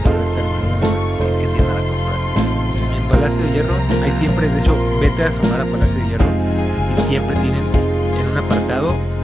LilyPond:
<<
  \new Staff \with { instrumentName = "Violin section" } { \time 4/4 \key f \phrygian \tempo 4 = 78 c'''4 des'''8 c'''2~ c'''8 | bes''2 c'''4 bes''8 bes''8 | aes''2 c'''2 | }
  \new Staff \with { instrumentName = "Clean electric guitar" } { \time 4/4 \key f \phrygian r1 | r1 | <f aes'>16 ees'16 aes'16 c'16 aes'16 ees'16 aes'16 c'16 <f aes'>16 ees'16 aes'16 c'16 aes'16 ees'16 aes'16 c'16 | }
  \new Staff \with { instrumentName = "Upright piano" } { \time 4/4 \key f \phrygian <a c' ees' f' aes' a'>4 <a c' ees' f' a'>8 <a c' ees' f' c''>8 <a c' ees' f' c''>4 <a c' ees' f' a'>4 | <f bes c' f' bes'>4 <f bes c' f' bes'>8 <f bes c' f' c''>8 <f bes c' f' bes'>4 <f bes c' f' bes'>4 | <aes c' ees' f' aes'>4 <aes c' ees' f' bes'>8 <aes c' ees' f' aes'>8 <aes c' ees' f' aes'>4 <aes c' ees' f' aes'>4 | }
  \new Staff \with { instrumentName = "Upright piano" } { \clef bass \time 4/4 \key f \phrygian r1 | bes,4. r2 r8 | r1 | }
  \new Staff \with { instrumentName = "String section" } { \time 4/4 \key f \phrygian << { <a ees' f'>1 | <bes bes'>1 | <aes ees' f'>1 | } \\ { <c f>1~ | <c f>1~ | <c f>1 | } >> }
  \new Staff \with { instrumentName = "Fingered electric bass" } { \clef bass \time 4/4 \key f \phrygian f,,8. ges,,8. f,,8 f,,4 a,,8 a,,8 | bes,,8. c,8. bes,,8 bes,,4. ges,,8 | f,,8. ges,,8. f,,8 f,,4. f,,8 | }
  \new DrumStaff \with { instrumentName = "Drums" } \drummode { \time 4/4 <bd cymr>8 cymr8 <cymr sn>8 cymr8 <bd cymr>8 cymr8 <cymr sn>8 <cymr sn>8 | <bd cymr>8 cymr8 <cymr sn>8 cymr8 <bd cymr>8 <bd cymr>8 <cymr sn>8 <bd cymr sn>8 | <bd cymr>8 cymr8 <cymr sn>8 cymr8 <bd cymr>8 cymr8 <cymr sn>8 cymr8 | }
>>